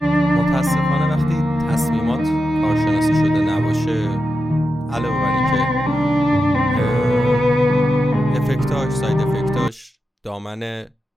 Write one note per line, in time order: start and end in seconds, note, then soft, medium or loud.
0.00 1.21 D2 soft
0.00 1.21 F3 soft
0.00 0.20 A#3 soft
0.00 0.68 D4 medium
0.21 2.18 A#3 soft
0.67 1.22 D3 soft
0.67 1.15 C4 medium
1.16 4.99 D#2 soft
1.16 2.20 A#3 medium
1.69 3.10 D#3 soft
2.18 4.02 G3 soft
2.18 4.02 A#3 soft
2.18 4.49 D#4 medium
2.66 3.56 A#2 soft
3.11 4.48 D#3 soft
3.57 4.99 A#2 soft
4.03 5.85 G3 soft
4.03 5.85 A#3 soft
4.50 5.00 D#3 soft
4.95 6.81 C2 soft
4.95 5.87 C4 medium
5.42 6.81 D#3 soft
5.85 7.68 G3 soft
5.85 6.81 A#3 soft
5.85 6.56 D4 medium
6.32 6.81 G2 soft
6.55 6.78 C4 medium
6.77 8.62 B1 soft
6.77 8.15 B3 medium
7.23 8.62 D3 soft
7.69 9.56 G3 soft
7.69 8.63 D4 soft
8.14 8.63 B2 soft
8.14 8.60 G#3 medium
8.58 9.68 C2 soft
8.58 9.57 G3 medium
9.08 9.68 D#3 soft
9.56 9.68 G3 soft
9.56 9.68 C4 medium
9.56 9.68 C4 soft